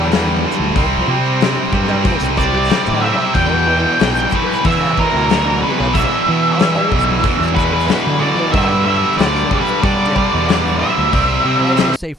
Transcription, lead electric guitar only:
2.38 3.01 D5 medium
3.02 3.36 E5 medium
3.34 3.66 G5 medium
3.67 4.34 G5 loud
4.36 4.67 B4 medium
4.66 4.99 E5 medium
4.99 5.61 A#4 medium
5.62 5.95 B4 medium
5.94 7.52 E5 medium
7.55 7.85 B4 medium
7.87 8.21 B4 medium
8.19 8.50 D5 medium
8.52 8.83 E5 medium
8.85 9.15 E5 medium
9.18 9.58 D5 medium
9.61 9.84 B4 medium
9.83 10.79 D5 medium
10.79 11.96 E5 medium

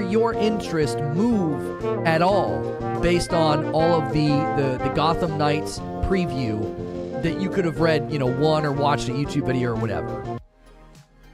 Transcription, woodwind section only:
0.00 0.12 A#4 medium
0.16 0.31 A4 medium
0.32 0.65 A#4 medium
0.64 0.81 C5 medium
0.81 1.12 A#4 medium
1.15 1.31 A4 medium
1.31 1.39 G4 medium
1.47 1.78 F4 medium
1.80 1.97 A4 medium
1.96 2.27 G4 medium
2.30 2.46 F4 medium
2.47 2.78 D#4 medium
2.79 2.96 G4 medium
2.96 3.03 F4 medium
3.13 3.28 C5 medium
3.29 3.60 D#5 medium
3.62 3.69 D5 medium
3.78 4.09 C5 medium
4.10 4.18 A#4 medium
4.25 4.57 C5 medium
4.59 4.67 D5 medium
4.77 4.93 C5 medium
4.92 5.26 A#4 medium
5.26 5.34 G4 medium
5.42 5.74 A#4 medium
5.76 7.05 F4 medium
7.11 7.27 C5 medium
7.28 7.58 D5 medium
7.59 7.75 C5 medium
7.75 8.06 A#4 medium
8.09 8.16 A4 medium
8.25 8.56 A#4 medium
8.60 8.75 C5 medium
8.75 9.06 A#4 medium
9.07 9.24 A4 medium
9.24 9.41 G4 medium
9.41 9.72 F4 medium
9.75 9.82 A4 medium
9.91 10.22 G4 medium
10.24 10.38 F4 medium

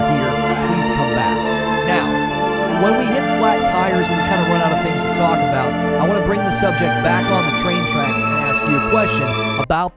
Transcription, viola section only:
0.00 0.12 A3 soft
0.00 1.44 F4 medium
0.12 1.44 A#3 soft
1.42 2.27 A3 medium
1.42 1.85 E4 medium
1.85 2.27 D4 medium
2.27 3.12 G3 soft
2.27 2.69 F4 medium
2.70 3.12 E4 medium
3.12 4.69 A3 medium
3.12 3.52 D4 medium
3.50 3.92 C4 medium
3.92 4.33 D4 medium
4.34 4.73 E4 medium
4.72 5.52 A3 medium
4.72 5.13 F4 medium
5.12 5.53 D4 medium
5.54 6.33 A3 medium
5.54 6.33 D4 medium
6.33 8.01 A#3 medium
6.33 8.01 D4 medium
8.05 9.64 A3 medium
8.05 9.64 E4 medium

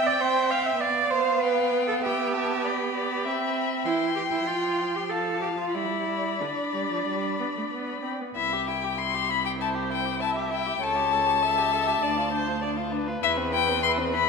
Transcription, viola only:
0.00 0.77 C4 medium
0.79 3.27 B3 medium
3.25 3.87 C4 medium
3.85 4.46 E3 medium
4.46 5.76 F3 medium
5.74 6.34 G3 soft
6.41 6.49 D3 medium
6.73 6.89 G3 soft
6.92 7.06 F3 soft
7.07 7.39 G3 medium
7.40 7.46 B3 soft
7.57 7.63 A3 soft
7.72 8.03 B3 soft
8.04 8.23 C4 soft
8.21 8.36 B3 soft
9.60 10.22 C5 medium
10.21 10.81 E5 medium
10.82 11.44 C#5 medium
11.42 12.04 E5 medium
12.03 12.33 D5 medium
12.33 12.61 C5 medium
12.62 12.70 D5 medium
12.93 14.29 B4 medium

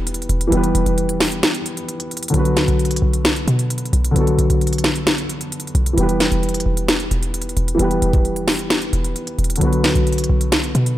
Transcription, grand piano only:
0.00 0.46 E3 medium
0.00 0.47 G3 medium
0.00 0.49 B3 medium
0.00 0.50 G4 medium
0.00 0.51 B4 medium
0.47 2.28 E3 medium
0.47 2.29 G3 medium
0.52 2.30 B3 medium
0.52 2.31 G4 medium
0.57 2.33 B4 medium
2.30 4.10 D3 medium
2.30 4.11 F#3 medium
2.34 4.12 B3 medium
2.34 4.14 F#4 medium
2.39 4.15 B4 medium
4.11 5.92 D3 medium
4.11 5.93 F#3 medium
4.16 5.94 B3 medium
4.16 5.95 F#4 medium
4.20 5.96 A4 medium
5.93 7.73 E3 medium
5.93 7.75 G3 medium
5.98 7.76 B3 medium
5.98 7.77 G4 medium
6.03 7.78 B4 medium
7.75 9.55 E3 medium
7.75 9.56 G3 medium
7.79 9.58 B3 medium
7.79 9.59 G4 medium
7.84 9.60 B4 medium
9.57 10.97 D3 medium
9.57 10.97 F#3 medium
9.62 10.97 B3 medium
9.62 10.97 F#4 medium
9.66 10.97 B4 medium

